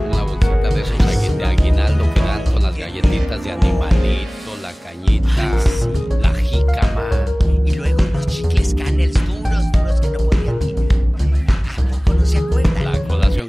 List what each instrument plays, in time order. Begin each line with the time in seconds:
Already playing: analog synth pad E3 A3 F#4 G#4, tine electric piano A3 F#4 G#4 E5 G#5
0.12 analog synth bass G1, tine electric piano B5, closed hi-hat, low conga
0.28 closed hi-hat
0.41 analog synth bass G#1, analog synth pad B2 A#4, tine electric piano B3 G#4 A#4 F#5, analog polysynth C#4 A#4 C#5, kick, closed hi-hat, low conga
0.70 analog polysynth F#3 D#4 B4, closed hi-hat, high conga
0.86 analog synth bass G#1, closed hi-hat
1.00 analog synth bass G#2, analog polysynth F#3 D#4 B4, tine electric piano B3 G#4 A#4 F#5, kick, snare, clap, muted conga
1.15 analog synth bass G#2
1.29 analog polysynth F#3 D#4 A#4, closed hi-hat, high conga, low conga
1.45 analog synth bass B1, closed hi-hat
1.58 analog synth bass C#2, analog synth pad C#3 E3 B3 D#5, analog polysynth E3 D#4 G#4, tine electric piano C#4 E4 B4 D#5, kick, closed hi-hat, muted conga
1.73 closed hi-hat
1.87 analog synth bass D#2, analog polysynth G#3 E4 B4, closed hi-hat, high conga
2.03 closed hi-hat
2.16 analog polysynth G#3 E4 C#5, tine electric piano C#4 E4 B4 D#5, kick, snare, clap
2.32 closed hi-hat, muted conga
2.46 analog synth bass B1, closed hi-hat, low conga
2.61 closed hi-hat
2.74 analog synth pad D#3 A#3 C4 D4
3.03 analog synth bass C2, tine electric piano C4 D#4 A#4 D5, kick, snare, crash
3.62 analog synth bass C2, tine electric piano C4 D#4 A#4 D5, kick, snare
3.91 analog synth bass A#1, analog synth pad G#3 C#4, tine electric piano A#3 C#4 G#4 C5, kick, snare, crash
5.07 analog synth bass A#1, tine electric piano D#3 G#3 C4 C#4, kick, closed hi-hat
5.23 closed hi-hat, muted conga
5.36 tine electric piano F4, closed hi-hat, high conga
5.52 analog synth bass A#1, tine electric piano A#4, closed hi-hat
5.66 analog synth bass A#2, kick, snare, clap
5.80 analog synth bass A#2, muted conga
5.94 tine electric piano D#3 G#3 C4 C#4 G#4, closed hi-hat, high conga, low conga
6.10 analog synth bass A#1, tine electric piano C#5, closed hi-hat
6.24 analog synth bass A#1, kick, closed hi-hat
6.39 closed hi-hat
6.53 analog synth bass C#2, tine electric piano A#4, closed hi-hat, high conga
6.68 tine electric piano F5, closed hi-hat
6.82 tine electric piano D#5, kick, snare, clap
6.97 tine electric piano A#4
7.11 analog synth bass C2, tine electric piano C#5, closed hi-hat, low conga
7.27 tine electric piano A#4, closed hi-hat
7.40 analog synth bass C#2, tine electric piano E3 F#3 B3 D#4, kick, closed hi-hat, muted conga
7.57 muted conga
7.70 closed hi-hat, high conga
7.85 analog synth bass C#2, tine electric piano B4, closed hi-hat
7.99 analog synth bass C#3, kick, snare, clap
8.14 analog synth bass C#3
8.28 tine electric piano G#4, closed hi-hat, high conga, low conga
8.44 analog synth bass E2, closed hi-hat
8.57 analog synth bass C2, tine electric piano D#3 F3 A#3 D4 G4, kick, closed hi-hat
8.86 analog synth bass C#2, closed hi-hat, high conga
9.02 closed hi-hat
9.16 kick, snare, clap
9.31 closed hi-hat, muted conga
9.45 analog synth bass A1, tine electric piano G5, closed hi-hat, low conga
9.60 closed hi-hat
9.74 analog synth bass A#1, tine electric piano D#5, kick, closed hi-hat
9.89 tine electric piano C#5, closed hi-hat
10.03 tine electric piano A#4, closed hi-hat, high conga
10.19 analog synth bass A#1, closed hi-hat
10.32 analog synth bass A#2, tine electric piano G#4, kick, snare, clap, muted conga
10.47 analog synth bass A#2, tine electric piano A#4, muted conga
10.61 tine electric piano D#3 G#3 C4 C#4, closed hi-hat, high conga, low conga
10.77 analog synth bass A#1, closed hi-hat
10.90 analog synth bass A#1, kick, closed hi-hat, muted conga
11.19 analog synth bass C#2, closed hi-hat, high conga
11.35 closed hi-hat
11.49 kick, snare, clap
11.64 closed hi-hat, muted conga
11.78 analog synth bass C2, closed hi-hat, low conga
11.93 closed hi-hat
12.06 analog synth bass C#2, tine electric piano E3 F#3 B3 D#4 A#4, kick, closed hi-hat
12.22 tine electric piano G#4
12.36 tine electric piano G#4, closed hi-hat, high conga
12.51 analog synth bass C#2, tine electric piano A#4, closed hi-hat
12.65 analog synth bass C#3, tine electric piano B4, kick, snare, clap
12.80 analog synth bass C#3, tine electric piano G#4, closed hi-hat
12.94 tine electric piano C#5, closed hi-hat, high conga, low conga
13.09 analog synth bass E2, tine electric piano B4, closed hi-hat
13.23 analog synth bass C2, tine electric piano D#3 F3 C4 D4, kick, closed hi-hat, muted conga